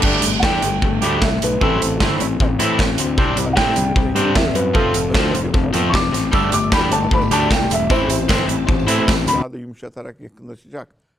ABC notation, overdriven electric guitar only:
X:1
M:4/4
L:1/8
Q:1/4=153
K:Ador
V:1 name="Overdriven electric guitar"
[G,A,D] [G,A,] [G,A,D] [G,A,] [G,A,] [G,A,D] [G,A,] [G,A,] | [E,CE] [E,C] [E,CE] [E,C] [E,C] [E,CE] [E,C] [E,C] | [G,CD] [G,C] [G,CD] [G,C] [G,C] [G,CD] [G,C] [G,C] | [=F,C=F] [F,C] [F,CF] [F,C] [F,C] [F,CF] [F,C] [F,C] |
[G,A,D] [G,A,] [G,A,D] [G,A,] [G,A,] [G,A,D] [G,A,] [G,A,] | [E,CE] [E,C] [E,CE] [E,C] [E,C] [E,CE] [E,C] [E,C] |]